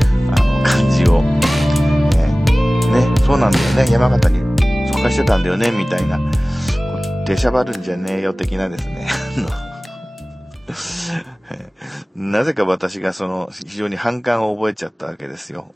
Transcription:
Already playing: tine electric piano G3 F4 A4 B4, string section G3 F4 A4 B4, clean electric guitar G3 F4 A4
0.01 fretless electric bass B1, clean electric guitar B3, kick, closed hi-hat
0.35 fretless electric bass C2, tine electric piano C3 A3, string section C3 A3 D4 E4, clean electric guitar C3 C5, kick, closed hi-hat
0.40 tine electric piano E4 D5
0.72 clean electric guitar A3, closed hi-hat
1.06 fretless electric bass D2, clean electric guitar D4, kick, closed hi-hat
1.42 clean electric guitar A3 D5, snare, closed hi-hat
1.76 clean electric guitar E4, closed hi-hat
2.12 fretless electric bass G1, clean electric guitar A3, kick, closed hi-hat
2.44 fretless electric bass A#1, tine electric piano A#2 A4, string section A#3 A4, clean electric guitar A#3 C5, kick, closed hi-hat
2.49 tine electric piano D4 A#4
2.58 tine electric piano C5
2.82 clean electric guitar D4, closed hi-hat
3.17 fretless electric bass C2, clean electric guitar A4, kick, closed hi-hat
3.53 clean electric guitar D4, snare, closed hi-hat
3.87 fretless electric bass C2, clean electric guitar A#4, closed hi-hat
4.06 clean electric guitar C5
4.23 fretless electric bass A#1, clean electric guitar D4, kick, closed hi-hat
4.55 fretless electric bass C2, tine electric piano C3 A3, clean electric guitar C3, kick, closed hi-hat
4.60 tine electric piano E4 D5, clean electric guitar G4
4.92 clean electric guitar D4, closed hi-hat
4.97 clean electric guitar A4
5.27 clean electric guitar E4, muted fretless electric bass stroke, kick, closed hi-hat
5.32 clean electric guitar B4
5.64 clean electric guitar A3 C5, finger snap, closed hi-hat
5.98 fretless electric bass D2, clean electric guitar D4, closed hi-hat
6.33 clean electric guitar A3, kick, closed hi-hat
6.66 fretless electric bass G1, tine electric piano G3 F4, clean electric guitar G3 E5, kick, closed hi-hat
6.71 tine electric piano A4 B4
7.04 clean electric guitar F4, closed hi-hat
7.38 clean electric guitar A4, kick, closed hi-hat
7.73 clean electric guitar B3, finger snap, closed hi-hat
8.08 clean electric guitar F4, closed hi-hat
8.43 clean electric guitar B3, kick, closed hi-hat
8.76 fretless electric bass C2, tine electric piano C3 A3, clean electric guitar C3, kick, closed hi-hat
8.81 tine electric piano D4 D5, clean electric guitar G4
8.88 tine electric piano E3
9.13 clean electric guitar D4 A4, closed hi-hat
9.48 clean electric guitar D4 F5, muted fretless electric bass stroke, kick, closed hi-hat
9.67 clean electric guitar E4
9.84 clean electric guitar A3 E5, finger snap, closed hi-hat
10.18 fretless electric bass D2, clean electric guitar D4, closed hi-hat
10.54 fretless electric bass G1, clean electric guitar A3 D5, kick, closed hi-hat
10.86 fretless electric bass A#1, tine electric piano A#2 A4, clean electric guitar A#3, kick, closed hi-hat
10.90 tine electric piano D4 A#4, clean electric guitar C5
11.00 tine electric piano C5
11.24 clean electric guitar G4, closed hi-hat
11.42 clean electric guitar A4
11.59 clean electric guitar C5, muted fretless electric bass stroke, kick, closed hi-hat
11.95 clean electric guitar D4, finger snap, closed hi-hat
12.29 clean electric guitar A4, closed hi-hat
12.65 clean electric guitar D4, kick, closed hi-hat

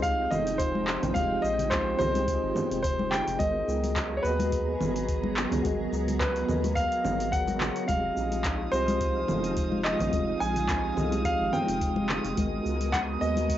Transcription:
Already playing: analog synth bass C2, string machine F3 G#3 D#4 G5, tine electric piano C4 F4 G4 G#4 D#5
0.02 grand piano F5, kick, open hi-hat, shaker
0.31 analog synth bass F1, grand piano D#5, high conga, low conga, shaker
0.47 open hi-hat, shaker
0.58 grand piano C5, kick, open hi-hat, shaker
0.75 high conga
0.87 clap, shaker
1.03 analog synth bass A#1, open hi-hat, low conga, shaker
1.13 analog synth bass F1, tine electric piano C4 F4 G4 G#4, grand piano F5, kick, open hi-hat, high conga, shaker
1.18 tine electric piano D#5
1.42 analog synth bass A#1, grand piano D#5, shaker
1.59 open hi-hat, high conga, low conga, shaker
1.70 grand piano C5, kick, clap, open hi-hat, shaker
1.97 analog synth bass C2, tine electric piano C4 F4 G4 G#4, grand piano C5, low conga, shaker
2.02 tine electric piano D#5
2.15 open hi-hat, high conga, shaker
2.28 kick, open hi-hat, shaker
2.43 analog synth bass G#1
2.55 high conga, low conga, shaker
2.71 analog synth bass F1, open hi-hat, shaker
2.83 grand piano C5, kick, open hi-hat, shaker
2.99 high conga
3.11 grand piano G5, clap, low conga, shaker
3.27 analog synth bass F1, open hi-hat, shaker
3.37 analog synth bass G#1, string machine F#3 B3 G#4 A#5, tine electric piano B3 F#4 G#4 A#4, grand piano D#5, kick, open hi-hat, high conga, shaker
3.42 tine electric piano D#5
3.68 analog synth bass C#2, shaker
3.84 open hi-hat, high conga, shaker
3.96 kick, clap, open hi-hat, shaker
4.17 grand piano C#5
4.21 analog synth bass D#2, tine electric piano B3 F#4 G#4 B4, grand piano B4, shaker
4.26 tine electric piano D#5
4.39 open hi-hat, high conga, shaker
4.52 kick, open hi-hat, shaker
4.80 analog synth bass G#1, high conga, low conga, shaker
4.96 open hi-hat, shaker
5.08 kick, open hi-hat, shaker
5.23 high conga
5.37 clap, shaker
5.51 analog synth bass C#2, open hi-hat, low conga, shaker
5.62 analog synth bass G#1, tine electric piano B3 F#4 G#4 A#4, kick, open hi-hat, high conga, shaker
5.67 tine electric piano D#5
5.92 analog synth bass C#2, shaker
6.08 open hi-hat, high conga, low conga, shaker
6.20 grand piano B4, kick, clap, open hi-hat, shaker
6.36 open hi-hat
6.46 analog synth bass D#2, tine electric piano B3 F#4 G#4 A#4, low conga, shaker
6.51 tine electric piano D#5
6.64 open hi-hat, high conga, shaker
6.76 grand piano F5, kick, open hi-hat, shaker
6.92 open hi-hat
7.05 analog synth bass G#1, high conga, low conga, shaker
7.20 open hi-hat, shaker
7.31 tine electric piano B3 F#4 G#4 A#4 C#5, grand piano F#5, kick, open hi-hat, shaker
7.46 tine electric piano B3 F#4 G#4 A#4 F#5, open hi-hat, high conga
7.61 clap, low conga, shaker
7.76 open hi-hat, shaker
7.86 analog synth bass F1, string machine F3 G#3 D#4 F5, tine electric piano C4 F4 G4 G#4, grand piano F5, synth texture D#6, kick, open hi-hat, high conga, shaker
7.91 tine electric piano D#5
8.17 analog synth bass A#1, shaker
8.32 open hi-hat, high conga, shaker
8.44 kick, clap, open hi-hat, shaker
8.70 analog synth bass C2, tine electric piano C4 F4 G4 G#4, grand piano C5, shaker
8.75 tine electric piano D#5
8.88 open hi-hat, high conga, shaker
9.01 kick, open hi-hat, shaker
9.28 analog synth bass F1, high conga, low conga, shaker
9.44 open hi-hat, shaker
9.57 kick, open hi-hat, shaker
9.72 high conga
9.84 grand piano D#5, clap, shaker
9.99 analog synth bass A#1, open hi-hat, low conga, shaker
10.10 analog synth bass F1, tine electric piano C4 D#4 F4 G#4, kick, open hi-hat, high conga, shaker
10.15 tine electric piano D#5
10.40 analog synth bass A#1, grand piano G#5, shaker
10.56 open hi-hat, high conga, low conga, shaker
10.69 kick, clap, open hi-hat, shaker
10.95 analog synth bass C2, tine electric piano C4 F4 G4 G#4, low conga, shaker
10.99 tine electric piano D#5
11.12 open hi-hat, high conga, shaker
11.25 grand piano F5, kick, open hi-hat, shaker
11.41 analog synth bass G#1
11.53 grand piano G5, high conga, low conga, shaker
11.68 analog synth bass F1, open hi-hat, shaker
11.81 kick, open hi-hat, shaker
11.96 high conga
12.09 clap, low conga, shaker
12.24 analog synth bass F1, open hi-hat, shaker
12.34 analog synth bass G#1, tine electric piano B3 F#4 G#4 A#4, string machine B3 F#4 A#5, kick, open hi-hat, high conga, shaker
12.39 tine electric piano D#5
12.65 analog synth bass C#2, shaker
12.81 open hi-hat, high conga, shaker
12.92 grand piano F#5, kick, clap, open hi-hat, shaker
13.18 analog synth bass D#2, tine electric piano B3 F#4 G#4 A#4, grand piano D#5, shaker
13.24 tine electric piano D#5
13.37 open hi-hat, high conga, shaker
13.49 kick, open hi-hat, shaker

